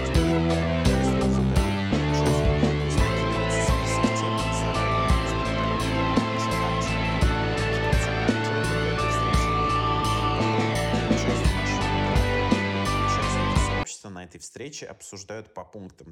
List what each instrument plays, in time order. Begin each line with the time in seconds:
Already playing: fingered electric bass C2, overdriven electric guitar C3 G3 C4
0.14 fingered electric bass E2, overdriven electric guitar E3 B3 E4, tonewheel organ E3 B3 E4 F#5, kick, closed hi-hat, tambourine
0.27 tonewheel organ F#5
0.32 tonewheel organ E5, tambourine
0.49 tonewheel organ D5, closed hi-hat, tambourine
0.69 tonewheel organ C5
0.85 fingered electric bass C2, tonewheel organ C3 G3 C4 B4, overdriven electric guitar C3 G3 C4, kick, closed hi-hat, tambourine
1.05 tonewheel organ A4
1.20 fingered electric bass C2, overdriven electric guitar C3 G3, tonewheel organ G4, closed hi-hat, tambourine
1.38 tonewheel organ F#4, tambourine
1.55 fingered electric bass G2, overdriven electric guitar G3 D4 G4, tonewheel organ E4, kick, closed hi-hat, tambourine
1.74 tonewheel organ D4
1.90 fingered electric bass D2, overdriven electric guitar D3 A3 D4, tonewheel organ D3 A3 D4, snare
2.10 tonewheel organ F#4, tambourine
2.26 mid tom, tambourine
2.45 kick
2.63 snare
2.80 tambourine
2.96 fingered electric bass A1, overdriven electric guitar A2 A3 C4 E4 A4, tonewheel organ C4 A4 E5 A5, kick, closed hi-hat, tambourine
3.01 lead electric guitar C5
3.32 fingered electric bass A1, overdriven electric guitar C4 E4 A4, closed hi-hat
3.36 lead electric guitar B4
3.67 fingered electric bass A1, overdriven electric guitar A3 C4 E4 A4, lead electric guitar C5, kick, closed hi-hat, tambourine
4.02 fingered electric bass A2, overdriven electric guitar C4 E4 A4, snare, closed hi-hat
4.38 fingered electric bass A1, overdriven electric guitar A3 C4 E4 A4, lead electric guitar E5, closed hi-hat, tambourine
4.55 tambourine
4.73 fingered electric bass A1, overdriven electric guitar C4 E4 A4, lead electric guitar D5, closed hi-hat
4.91 tambourine
5.08 fingered electric bass A1, overdriven electric guitar A2 A3 C4 E4 A4, lead electric guitar C5, kick, closed hi-hat, tambourine
5.44 fingered electric bass A1, overdriven electric guitar C4 E4 A4, closed hi-hat
5.79 fingered electric bass A1, overdriven electric guitar A3 C4 E4 A4, lead electric guitar C5, closed hi-hat, tambourine
6.14 fingered electric bass A2, overdriven electric guitar C4 E4 A4, lead electric guitar C5, snare, closed hi-hat
6.49 fingered electric bass A1, overdriven electric guitar A3 C4 E4 A4, closed hi-hat, tambourine
6.69 tambourine
6.85 fingered electric bass A1, overdriven electric guitar C4 E4 A4, lead electric guitar E5, closed hi-hat
7.05 tambourine
7.20 fingered electric bass A1, overdriven electric guitar A2 D3 D4 F#4 A4, tonewheel organ D5 A5, lead electric guitar F#5, kick, closed hi-hat, tambourine
7.56 fingered electric bass A1, overdriven electric guitar D4 F#4 A4, lead electric guitar A5, closed hi-hat
7.92 fingered electric bass A1, overdriven electric guitar D3 D4 F#4 A4, lead electric guitar G5, kick, closed hi-hat, tambourine
8.27 fingered electric bass A2, overdriven electric guitar D4 F#4 A4, lead electric guitar F#5, snare, closed hi-hat
8.62 fingered electric bass A1, overdriven electric guitar D3 D4 F#4 A4, closed hi-hat, tambourine
8.82 tambourine
8.98 fingered electric bass A1, overdriven electric guitar D4 F#4 A4, lead electric guitar D5, closed hi-hat
9.18 tambourine
9.33 fingered electric bass A1, overdriven electric guitar A2 D3 D4 F#4 A4, lead electric guitar D5, tonewheel organ B5, kick, closed hi-hat, tambourine
9.68 fingered electric bass A1, overdriven electric guitar D4 F#4 A4, closed hi-hat
10.04 fingered electric bass A1, overdriven electric guitar D3 D4 F#4 A4, closed hi-hat, tambourine
10.39 fingered electric bass A2, overdriven electric guitar D4 F#4 A4, snare
10.58 snare
10.73 fingered electric bass A1, overdriven electric guitar D3 D4 F#4 A4, tambourine
10.93 snare, tambourine
11.08 fingered electric bass A1, overdriven electric guitar D4 F#4 A4, snare
11.28 snare, tambourine
11.43 fingered electric bass G1, overdriven electric guitar G3 B3 D4 B4, kick, closed hi-hat, tambourine
11.47 tonewheel organ G4 G5 B5, lead electric guitar B4
11.78 fingered electric bass G1, overdriven electric guitar B3 D4 B4, closed hi-hat
11.82 lead electric guitar A4
12.13 fingered electric bass G1, overdriven electric guitar G3 B3 D4 B4, lead electric guitar B4, kick, closed hi-hat, tambourine
12.48 fingered electric bass G2, overdriven electric guitar B3 D4 B4, snare, closed hi-hat
12.84 fingered electric bass G1, overdriven electric guitar G3 B3 D4 B4, lead electric guitar D5, closed hi-hat, tambourine
13.03 tambourine
13.19 fingered electric bass G1, overdriven electric guitar B3 D4 B4, lead electric guitar C5, closed hi-hat
13.38 tambourine
13.54 fingered electric bass G1, overdriven electric guitar G3 B3 D4 B4, lead electric guitar B4, tonewheel organ F#5, kick, closed hi-hat, tambourine